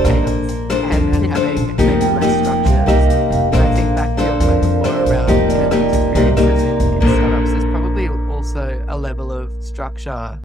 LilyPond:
<<
  \new Staff \with { instrumentName = "Vibraphone" } { \time 4/4 \key bes \major \tempo 4 = 138 d''8 r2. r8 | r8 g''4. f''8 ees''8 f''4~ | f''8 r4 d''8 bes'4 c''4 | ees''8 d''4 r2 r8 |
r1 | r1 | }
  \new Staff \with { instrumentName = "Nylon-string guitar" } { \time 4/4 \key bes \major << { <d' a' c''>4 r8 <d' a' c''>4. <d' a' c''>8 r8 | <bes ees' g'>8 r8 <bes ees' g'>4 r8 <bes ees' g'>4. | <d' a' c''>4 r8 <d' a' c''>4. <d' a' c''>8 r8 | <bes ees' g'>4 <bes ees' g'>4 <bes ees' g'>8 <bes ees' g'>4. |
<bes d' a' c''>1~ | <bes d' a' c''>1 | } \\ { bes2 f2 | f2 c2 | bes2 f2 | f2 c2 |
r1 | r1 | } >> }
  \new Staff \with { instrumentName = "Upright bass" } { \clef bass \time 4/4 \key bes \major bes,,2 f,8 f,8 r8 bes,,8 | f,,2 c,8 c,8 r8 f,,8 | bes,,2 f,8 f,8 r8 bes,,8 | f,,2 c,8 c,8 r8 f,,8 |
bes,,1~ | bes,,1 | }
  \new DrumStaff \with { instrumentName = "Drums" } \drummode { \time 4/4 <hh bd ss>8 hh8 hh8 <hh ss>8 <hh bd>8 hh8 <hh ss>8 hh8 | <hh bd>8 hh8 <hh ss>8 hh8 <hh bd>8 <hh ss>8 hh8 hh8 | <hh bd ss>8 hh8 hh8 <hh ss>8 <hh bd>8 hh8 <hh ss>8 hh8 | <hh bd>8 hh8 <hh ss>8 <hh bd>8 <hh bd>8 <hh ss>8 hh8 <hh bd>8 |
<cymc bd>4 r4 r4 r4 | r4 r4 r4 r4 | }
>>